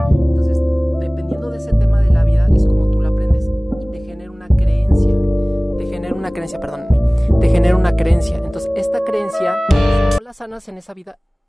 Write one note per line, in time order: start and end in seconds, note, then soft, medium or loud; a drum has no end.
0.00 0.17 D5 medium
0.00 0.13 F5 medium
0.00 0.13 A5 medium
0.07 2.45 D3 medium
0.07 2.46 C4 soft
0.07 kick medium
0.07 crash medium
0.12 1.67 D2 medium
0.12 2.47 E4 soft
0.12 2.48 F4 soft
0.12 0.96 C5 medium
0.12 0.19 C#5 soft
0.22 2.52 D5 medium
0.51 closed hi-hat soft
0.90 1.34 E5 medium
0.90 closed hi-hat soft
1.30 2.12 D5 loud
1.30 cross-stick medium
1.30 closed hi-hat medium
1.71 2.07 A1 medium
1.71 closed hi-hat soft
2.10 2.47 A1 medium
2.10 2.55 D5 medium
2.10 kick medium
2.10 closed hi-hat medium
2.48 4.47 G#1 loud
2.48 4.85 G#3 medium
2.48 4.86 D#4 soft
2.48 4.87 F#4 soft
2.48 kick medium
2.48 closed hi-hat medium
2.53 4.88 A#4 soft
2.53 4.12 C5 medium
2.53 4.89 C5 medium
2.91 closed hi-hat soft
3.30 kick medium
3.30 closed hi-hat soft
3.71 cross-stick medium
3.71 closed hi-hat medium
4.11 closed hi-hat soft
4.50 4.87 G#1 medium
4.50 kick medium
4.50 closed hi-hat medium
4.54 5.74 D5 medium
4.89 6.52 G1 loud
4.89 7.26 G3 medium
4.89 7.26 D4 soft
4.89 7.27 F4 medium
4.89 kick medium
4.89 closed hi-hat soft
4.94 7.28 A4 medium
4.94 7.29 A#4 medium
5.30 closed hi-hat soft
5.70 6.54 C5 medium
5.70 closed hi-hat soft
6.10 cross-stick loud
6.10 closed hi-hat medium
6.50 6.87 F1 medium
6.50 6.94 E5 medium
6.50 closed hi-hat soft
6.90 7.27 A#1 medium
6.90 7.34 D5 medium
6.90 kick medium
6.90 closed hi-hat medium
7.28 8.47 A1 loud
7.28 9.65 A3 medium
7.28 9.66 E4 medium
7.28 9.67 G4 medium
7.28 kick medium
7.28 closed hi-hat medium
7.33 9.68 A#4 medium
7.33 7.75 C#5 medium
7.33 9.69 E5 medium
7.70 8.13 E5 medium
7.70 closed hi-hat soft
8.10 8.51 D5 medium
8.10 kick medium
8.10 closed hi-hat soft
8.54 9.28 C#5 medium
9.33 9.72 E5 loud
9.69 10.18 G1 loud
9.69 10.18 G3 medium
9.69 10.18 D4 medium
9.69 10.18 A4 medium
9.69 10.18 D5 loud
9.69 kick loud
9.69 crash medium
9.74 10.18 A#4 medium
9.74 10.18 F5 medium
10.11 closed hi-hat medium